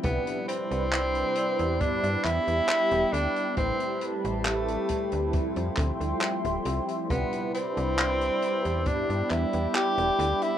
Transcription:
0.03 0.19 C2 medium
0.03 1.72 C3 medium
0.03 1.71 G3 medium
0.03 0.45 B3 medium
0.03 1.72 D4 medium
0.03 3.53 E4 medium
0.03 1.72 E4 medium
0.03 1.73 B4 medium
0.03 3.53 D5 medium
0.03 5.30 B5 medium
0.03 kick loud
0.03 closed hi-hat medium
0.27 closed hi-hat medium
0.48 1.82 C4 loud
0.48 closed hi-hat loud
0.71 1.24 C2 medium
0.71 closed hi-hat medium
0.93 clap loud
0.93 closed hi-hat medium
1.15 closed hi-hat soft
1.36 closed hi-hat loud
1.59 1.81 E2 medium
1.59 closed hi-hat medium
1.79 1.99 G2 soft
1.79 3.48 G3 medium
1.79 3.48 B3 medium
1.79 3.49 D4 medium
1.79 2.26 D4 loud
1.79 3.49 E4 medium
1.79 3.49 G4 medium
1.79 3.56 G5 medium
1.79 kick loud
1.79 closed hi-hat medium
2.04 2.17 G2 medium
2.04 closed hi-hat medium
2.24 2.39 E2 medium
2.24 3.14 E4 loud
2.24 clap medium
2.24 closed hi-hat loud
2.48 2.61 E2 medium
2.48 closed hi-hat medium
2.69 clap loud
2.69 closed hi-hat medium
2.91 3.05 E1 loud
2.91 closed hi-hat medium
3.13 3.28 D2 medium
3.13 3.56 D4 loud
3.13 closed hi-hat medium
3.36 closed hi-hat medium
3.56 3.72 A1 loud
3.56 5.24 G3 medium
3.56 5.25 A3 medium
3.56 4.15 C4 loud
3.56 5.25 C4 medium
3.56 5.26 E4 medium
3.56 5.32 G4 medium
3.56 5.25 B4 medium
3.56 5.32 A5 medium
3.56 kick loud
3.56 closed hi-hat medium
3.80 closed hi-hat medium
4.01 closed hi-hat medium
4.24 4.77 A1 medium
4.24 closed hi-hat medium
4.44 5.29 A3 medium
4.44 clap loud
4.44 closed hi-hat medium
4.68 closed hi-hat medium
4.88 kick medium
4.88 closed hi-hat medium
5.12 5.40 D2 medium
5.12 closed hi-hat medium
5.32 7.01 F3 medium
5.32 7.08 F3 medium
5.32 7.01 G3 medium
5.32 7.02 A3 medium
5.32 7.02 C4 medium
5.32 7.02 E4 medium
5.32 7.08 E5 medium
5.32 7.08 G5 medium
5.32 7.08 C6 medium
5.32 kick loud
5.32 closed hi-hat medium
5.56 5.70 F2 medium
5.56 closed hi-hat soft
5.77 5.92 D2 medium
5.77 kick loud
5.77 clap medium
5.77 closed hi-hat loud
6.00 6.14 D2 medium
6.00 closed hi-hat soft
6.21 clap loud
6.21 closed hi-hat medium
6.45 6.58 D1 loud
6.45 closed hi-hat soft
6.65 6.80 C2 loud
6.65 closed hi-hat medium
6.89 closed hi-hat medium
7.09 7.25 C2 loud
7.09 8.78 C3 medium
7.09 8.77 G3 medium
7.09 7.51 B3 medium
7.09 8.78 D4 medium
7.09 8.85 E4 medium
7.09 8.78 E4 medium
7.09 8.79 B4 medium
7.09 10.58 D5 medium
7.09 8.85 B5 medium
7.09 kick loud
7.09 closed hi-hat medium
7.33 closed hi-hat medium
7.55 8.89 C4 loud
7.55 closed hi-hat medium
7.77 8.30 C2 medium
7.77 closed hi-hat soft
7.98 clap loud
7.98 closed hi-hat medium
8.21 closed hi-hat medium
8.42 closed hi-hat medium
8.65 8.86 E2 medium
8.65 closed hi-hat soft
8.85 9.05 G2 soft
8.85 10.54 G3 medium
8.85 10.54 B3 medium
8.85 10.55 D4 medium
8.85 9.33 D4 loud
8.85 10.58 E4 medium
8.85 10.55 E4 medium
8.85 10.55 G4 medium
8.85 10.58 G5 medium
8.85 10.58 B5 medium
8.85 kick loud
8.85 closed hi-hat medium
9.10 9.23 G2 medium
9.10 closed hi-hat soft
9.30 9.45 E2 medium
9.30 9.75 E4 medium
9.30 clap medium
9.30 closed hi-hat medium
9.53 9.67 E2 medium
9.53 closed hi-hat medium
9.75 10.44 G4 loud
9.75 clap loud
9.75 closed hi-hat medium
9.98 10.11 E1 loud
9.98 closed hi-hat soft
10.19 10.33 D2 loud
10.19 closed hi-hat medium
10.42 10.58 E4 loud
10.42 closed hi-hat medium

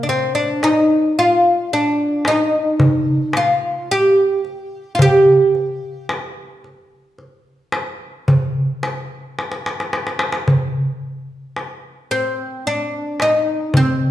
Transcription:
0.03 0.09 D4 medium
0.07 0.35 C4 medium
0.07 darbuka ka soft
0.35 0.63 D4 medium
0.63 1.14 D#4 medium
0.63 darbuka tek medium
1.19 1.73 F4 medium
1.73 2.27 D4 medium
2.25 3.36 D#4 medium
2.25 darbuka tek medium
2.80 darbuka dum medium
3.33 3.91 F4 medium
3.33 darbuka tek medium
3.91 4.94 G4 loud
4.45 darbuka ka soft
4.95 5.00 F4 medium
4.99 6.06 G4 medium
4.99 darbuka dum medium
5.55 darbuka ka soft
6.09 darbuka tek medium
6.64 darbuka ka soft
7.18 darbuka ka soft
7.72 darbuka tek medium
8.28 darbuka dum medium
8.83 darbuka tek medium
9.39 darbuka tek medium
9.52 darbuka ka medium
9.66 darbuka tek medium
9.80 darbuka ka medium
9.93 darbuka tek medium
10.07 darbuka ka medium
10.19 darbuka tek medium
10.32 darbuka ka medium
10.48 darbuka dum medium
11.56 darbuka tek medium
12.11 12.67 C4 medium
12.11 darbuka ka soft
12.67 13.22 D4 medium
13.20 13.77 D#4 medium
13.20 darbuka tek medium
13.74 14.11 C4 medium
13.74 darbuka dum medium

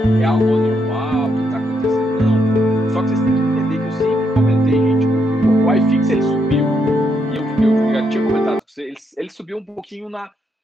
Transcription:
0.00 2.17 A3 medium
0.04 2.16 A2 medium
0.04 4.31 E3 medium
0.04 0.40 A3 medium
0.04 2.18 C4 medium
0.40 1.12 A4 medium
1.12 1.84 C4 medium
1.84 2.20 A4 medium
2.20 4.31 A2 medium
2.20 2.56 A3 medium
2.20 4.33 A3 medium
2.20 4.33 C4 medium
2.56 3.27 A4 medium
3.27 3.99 C4 medium
4.00 4.36 A4 medium
4.34 6.47 A2 medium
4.34 6.48 E3 medium
4.34 8.59 A3 medium
4.34 6.48 C4 medium
4.34 4.72 C4 medium
4.72 5.43 A4 medium
5.43 6.15 A3 medium
6.14 6.50 G4 medium
6.51 8.59 D3 medium
6.51 6.87 D4 medium
6.51 8.59 F4 medium
6.87 7.59 A4 medium
7.58 8.30 A3 medium
8.29 8.59 G4 medium

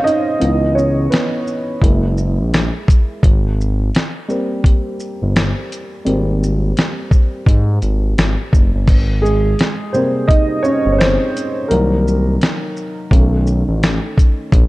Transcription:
0.00 0.36 C#3 soft
0.00 0.37 G#3 soft
0.00 0.43 C4 medium
0.00 0.42 C#4 medium
0.00 0.06 D#4 medium
0.00 0.42 F4 medium
0.00 0.43 C5 medium
0.00 0.42 C#5 medium
0.00 0.04 D#5 medium
0.00 0.77 D#5 loud
0.00 0.43 F5 medium
0.06 0.40 D#4 medium
0.06 closed hi-hat soft
0.06 shaker soft
0.40 1.08 C#2 medium
0.40 0.89 E3 medium
0.40 0.90 B3 soft
0.40 0.90 D#4 medium
0.40 closed hi-hat medium
0.75 1.09 C#4 medium
0.75 1.12 C#5 medium
0.75 shaker soft
1.10 1.78 B3 medium
1.10 1.77 B4 medium
1.10 snare loud
1.10 closed hi-hat medium
1.47 shaker soft
1.81 2.41 F#1 loud
1.81 2.31 G#3 medium
1.81 2.31 A#3 soft
1.81 2.32 E4 medium
1.81 kick medium
1.81 closed hi-hat medium
2.18 shaker soft
2.39 2.71 A#1 medium
2.54 snare medium
2.54 closed hi-hat medium
2.88 kick loud
2.88 closed hi-hat soft
2.88 shaker soft
3.23 3.90 G#1 medium
3.23 kick loud
3.23 closed hi-hat medium
3.61 shaker soft
3.95 snare loud
3.95 closed hi-hat medium
4.28 5.31 G3 medium
4.28 5.31 A#3 soft
4.28 5.31 C4 medium
4.28 shaker soft
4.64 kick medium
4.64 closed hi-hat medium
5.00 shaker soft
5.22 5.53 G1 medium
5.36 snare loud
5.36 closed hi-hat medium
5.72 closed hi-hat soft
5.72 shaker soft
6.05 6.72 G#1 medium
6.05 8.84 G3 medium
6.05 8.84 A#3 soft
6.05 8.84 C4 medium
6.05 closed hi-hat medium
6.43 shaker soft
6.77 snare medium
6.77 closed hi-hat medium
7.11 kick medium
7.11 shaker soft
7.46 7.79 G#2 loud
7.46 kick medium
7.46 closed hi-hat medium
7.82 8.14 G#1 medium
7.82 closed hi-hat soft
7.82 shaker soft
8.18 8.36 G#1 medium
8.18 snare loud
8.18 closed hi-hat medium
8.53 8.72 F#1 medium
8.53 kick loud
8.53 shaker medium
8.74 8.87 G1 medium
8.87 9.55 G#1 medium
8.87 kick loud
8.87 closed hi-hat medium
8.87 crash medium
9.22 9.90 G#3 medium
9.22 9.95 G#4 medium
9.22 shaker soft
9.59 snare medium
9.59 closed hi-hat medium
9.93 10.43 C3 medium
9.93 10.43 G3 soft
9.93 10.43 A#3 medium
9.93 10.27 C4 medium
9.93 10.29 C5 medium
9.93 shaker soft
10.28 10.62 D#4 medium
10.28 10.65 D#5 loud
10.28 kick medium
10.28 closed hi-hat medium
10.63 10.71 C#4 medium
10.63 10.69 C#5 loud
10.63 shaker soft
10.86 11.18 G1 medium
10.92 10.99 C#5 medium
10.98 11.66 C4 medium
10.98 11.65 C5 loud
10.98 snare loud
10.98 closed hi-hat medium
11.37 closed hi-hat medium
11.37 shaker soft
11.68 12.37 C2 loud
11.68 12.19 D#3 medium
11.68 12.19 F#3 soft
11.68 13.08 A#3 medium
11.68 13.06 A#4 medium
11.68 closed hi-hat medium
12.08 shaker soft
12.41 snare loud
12.41 closed hi-hat medium
12.77 shaker soft
13.11 13.64 B1 loud
13.11 14.13 D#3 soft
13.11 14.13 A3 soft
13.11 14.14 C#4 medium
13.11 kick medium
13.11 closed hi-hat medium
13.47 shaker soft
13.69 14.00 A1 medium
13.83 snare loud
13.83 closed hi-hat medium
14.18 kick medium
14.18 closed hi-hat medium
14.18 shaker soft
14.52 14.69 A#1 medium
14.52 kick loud
14.52 closed hi-hat medium

